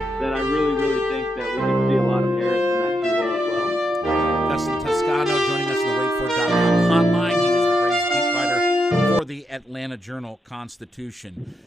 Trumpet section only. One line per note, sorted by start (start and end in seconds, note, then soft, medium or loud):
0.00 0.32 A4 loud
0.34 0.73 G4 loud
0.75 1.33 G4 loud
1.38 1.57 B4 loud
1.58 2.38 C5 loud
2.39 2.97 C5 loud
3.02 3.21 E5 loud
3.21 4.03 D5 loud
4.03 4.60 G4 loud
4.65 4.74 G4 loud
4.85 5.23 A4 loud
5.26 5.64 G4 loud
5.66 6.23 G4 loud
6.28 6.47 A#4 loud
6.47 7.24 D5 loud
7.29 7.85 D5 loud
7.90 8.08 F5 loud
8.09 8.87 F5 loud
8.91 9.19 D5 loud